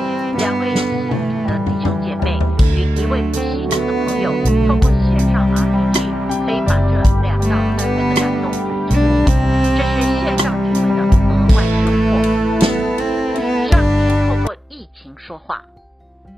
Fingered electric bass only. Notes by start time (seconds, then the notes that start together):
2.59 D2
4.45 B1
4.82 C2
6.67 F#1
7.05 G1
8.91 B1
9.27 C2
11.12 G1
11.50 A1
13.73 G1